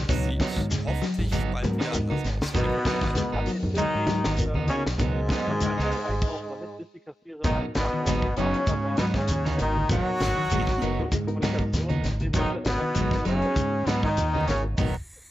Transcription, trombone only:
2.55 B3
3.78 D#4
4.70 C#4
5.01 G#3
7.45 D#4
7.77 B3
8.38 C#4
9.00 B3
9.16 C#4
9.62 D#4
9.92 F#4
12.39 D#4
12.67 B3
13.28 C#4
13.88 B3
14.05 D#4
14.48 C#4
14.78 D#4

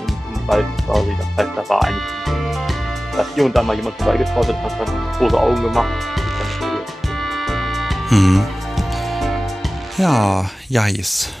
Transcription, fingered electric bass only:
0.36 A#1
0.52 A#1
0.96 F2
2.26 D2
2.69 A#1
4.00 F1
4.43 A1
4.87 E1
5.30 F1
5.74 F1
6.17 G1
7.48 A#1
7.91 A1
8.35 A1
8.78 A#1
9.22 G1

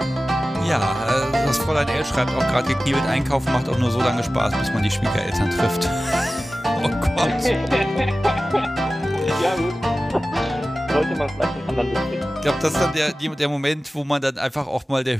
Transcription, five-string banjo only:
0.01 C5
0.16 E4
0.29 G4
0.43 C4
0.55 E3
0.69 G3
0.82 G4
0.96 C4
1.08 D5
1.22 D4
1.34 F5
1.47 D5
1.60 A#4
1.75 A#3
1.88 G4
2.01 D4
2.14 G3
2.28 C5
2.40 E5
2.54 C4
2.66 D5
2.80 C5
2.93 A4
3.07 E4
3.47 G3 C4 E4
4.00 G3 C4 E4
4.53 G3 C4 E4
5.06 G3 C4 E4
5.59 A3 C4 F4
6.13 A3 C4 F4
6.65 A#3 D4
7.18 A#3 D4
7.71 G3 C4 E4
8.25 G3 C4 E4
8.78 G3 C4 E4
9.31 G3 C4 E4
9.84 A#3 D4
10.37 A#3 D4
10.89 G3 C4 E4
11.43 G3 C4 E4
11.95 G3 C4 E4
12.49 G3 C4 E4
12.75 G3 C4 E4
12.81 G4

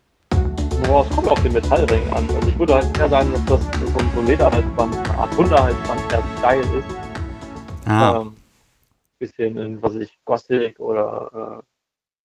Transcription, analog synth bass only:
0.31 D2
0.45 D2
0.58 D2
0.71 D2
0.84 D2
0.97 D2
1.10 D2
1.23 A1
1.37 D2
1.50 D2
1.63 D2
1.76 D2
1.89 D2
2.02 D2
2.16 D2
2.29 D2
2.42 D2
2.55 D1
2.68 D2
2.81 D2
2.95 D2
3.08 D2
3.21 D2
3.34 D2
3.47 D2
3.60 D2
3.74 D2
3.87 D2
4.00 D2
4.13 A1
4.26 D2
4.39 D2
4.53 A1
4.66 A1
4.79 A1
4.92 A1
5.05 A1
5.18 A1
5.31 A1
5.45 E2
5.58 A1
5.71 A1
5.84 A1
5.97 A1
6.10 A1
6.23 A1
6.37 A1
6.50 A1
6.63 A1
6.76 A2
6.89 A1
7.02 A1
7.16 A1
7.29 A1
7.42 A1
7.55 A1
7.68 A1
7.81 A1
7.94 A1
8.08 A1
8.21 A1
8.34 E2
8.47 A1
8.60 A1

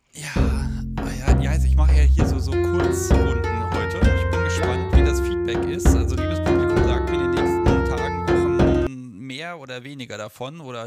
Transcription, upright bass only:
0.36 F1
1.29 C2
2.19 F2
3.11 F2
4.03 F2
4.94 F2
5.85 F2
6.77 F2
7.68 F2
8.60 F2

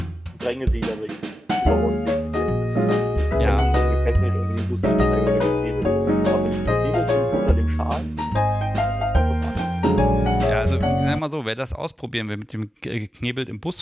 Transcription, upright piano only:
1.50 F#5
1.66 F#3 G#3 C#4 F4 G#4 C#5 F5
2.07 C#5
2.34 F#4 G#4 D#5
2.75 F#3 G#3 C#4 F4
2.89 F#4 G#4 D#5
3.31 G#4 B4 E5
3.58 F#5
3.74 F#4 B4 D#5
4.83 F#3 G#3 C#4 D#4 E5
4.99 F#4 G#4 D#5
5.27 C#5
5.40 D#4 G#4 B4
5.85 F#4 G#4 C#5
6.07 F#3 G#3 C#4 D#4
6.26 F#4 G#4 C#5
6.67 G#4 C5 D#5
6.94 F5
7.09 F4 G#4 C#5
7.32 E3 G3 A#3 C#4
8.19 A#5
8.35 C5 D#5 G#5
8.61 G5
8.78 F5
9.01 F5
9.15 A#4 C5 G5
9.59 G5
9.83 C#3 D3 F#3 G#3 A#5
9.97 C#5 D5 G#5
10.26 F#5
10.42 G#4 C#5 E5
10.83 C#5 D5 F#5

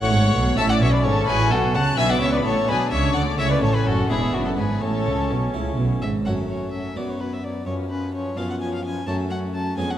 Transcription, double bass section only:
Already playing: A1
0.11 G#1
0.35 B1
0.58 A1
0.81 B1
1.05 G#1
1.28 A1
1.52 B1
1.75 C#2
1.98 B1
2.22 C#2
2.46 A1
2.69 B1
2.92 C#2
3.15 D2
3.39 C#2
3.63 A1
3.86 F#1
4.10 E1
4.34 F#1
4.58 G#1
4.82 A1
5.06 C#2
5.30 B1
5.54 C#2
5.78 B1
6.01 G#1

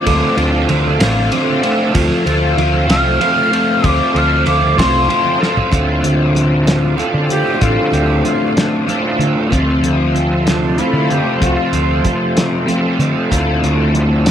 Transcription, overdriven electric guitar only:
0.06 D3 A3 C4 F4
0.37 D3 A3 C4 F4
0.68 D3 A3 C4 F4
0.99 D3 A3 C4 F4
1.31 D3 A3 C4 F4
1.63 D3 A3 C4 F4
1.93 F3 A3 C4 F4
2.26 F3 A3 C4 F4
2.56 F3 A3 C4 F4
2.87 F3 A3 C4 F4
3.20 F3 A3 C4 F4
3.51 F3 A3 C4 F4
3.83 F3 A3 C4 F4
4.14 F3 A3 C4 F4
4.46 F3 A3 C4 F4
4.77 F3 A3 C4 F4
5.09 F3 A3 C4 F4
5.39 F3 A3 C4 F4
5.71 D2 A2 D3 A3 C4 F4
6.96 D2 A2 D3 A3 C4 F4
7.60 D2 A2 D3 A3 C4 F4
8.86 D2 A2 D3 A3 C4 F4
9.50 F2 C3 F3 A3 C4 F4
10.78 F2 C3 F3 A3 C4 F4
11.40 F2 C3 F3 A3 C4 F4
12.66 F2 C3 F3 A3 C4 F4
13.30 D2 A2 D3 A3 C4 F4

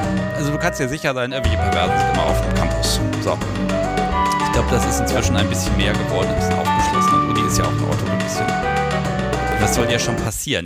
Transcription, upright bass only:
0.03 B1
1.44 E2
1.86 B1
2.28 A1
2.99 G#1
3.41 G1
4.10 D2
4.53 C#2
5.23 F#2
5.66 B1
6.37 F#2
6.79 D2
7.49 A1
7.91 G1
8.62 D2
9.04 B1
9.74 G1
10.17 C2

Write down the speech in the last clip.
also du kannst dir sicher sein, irgendwelche Perversen sind immer auf dem Campus. So. Ich glaube, das ist inzwischen ein bisschen mehr geworden, ein bisschen aufgeschlossen. Und Uni ist ja auch ein Ort, wo du ein bisschen. Was soll dir schon passieren?